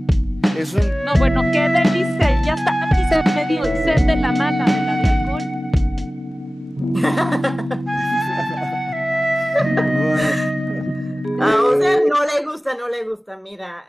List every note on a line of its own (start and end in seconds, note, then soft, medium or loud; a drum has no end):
0.00 1.10 C#3 medium
0.00 1.11 F#3 medium
0.00 1.15 B3 medium
0.00 1.13 D#4 medium
0.09 0.38 F#1 medium
0.09 kick medium
0.09 closed hi-hat soft
0.44 snare loud
0.44 closed hi-hat medium
0.75 0.82 D#5 medium
0.75 kick medium
0.81 1.17 C#5 medium
0.81 closed hi-hat medium
1.12 1.44 F#1 loud
1.12 3.92 C#3 medium
1.12 3.93 F#3 medium
1.12 2.21 E5 loud
1.12 kick medium
1.12 closed hi-hat medium
1.17 3.94 B3 medium
1.17 3.25 E4 medium
1.53 closed hi-hat medium
1.85 snare loud
1.85 closed hi-hat medium
2.22 2.50 A1 medium
2.22 2.59 A5 medium
2.22 kick medium
2.22 closed hi-hat medium
2.43 closed hi-hat medium
2.57 2.94 G#5 loud
2.57 closed hi-hat medium
2.91 3.20 E1 medium
2.91 3.62 F#5 loud
2.91 kick medium
2.91 closed hi-hat soft
3.26 snare loud
3.26 closed hi-hat medium
3.50 3.62 D#4 medium
3.50 3.62 B4 medium
3.62 3.91 E1 medium
3.62 3.83 E4 medium
3.62 3.83 C#5 medium
3.62 4.00 E5 medium
3.62 closed hi-hat medium
3.84 4.17 C#4 soft
3.84 4.17 A4 soft
3.94 4.26 F#1 loud
3.94 6.74 C#3 medium
3.94 6.75 F#3 medium
3.94 kick loud
3.94 closed hi-hat medium
3.98 6.76 B3 medium
3.98 6.77 D#4 medium
3.98 6.09 F#5 loud
4.35 closed hi-hat medium
4.67 snare loud
4.67 closed hi-hat medium
5.04 5.33 G#1 medium
5.04 kick medium
5.04 snare soft
5.04 closed hi-hat medium
5.40 closed hi-hat medium
5.74 6.03 F#1 medium
5.74 kick medium
5.74 closed hi-hat soft
5.98 closed hi-hat soft
6.77 9.56 C#3 medium
6.77 9.58 F#3 soft
6.81 9.59 B3 medium
6.81 9.60 E4 medium
7.86 8.23 G#5 medium
8.22 8.59 A5 loud
8.57 8.94 F#5 medium
8.93 9.63 E5 loud
9.59 11.52 C#3 medium
9.59 11.52 F#3 medium
9.64 9.71 A#3 soft
9.64 11.52 D#4 medium
9.64 11.00 D#5 medium
9.70 11.52 B3 medium
11.24 11.38 B3 medium
11.24 11.38 G#4 medium
11.38 11.52 D#4 medium
11.38 11.52 B4 medium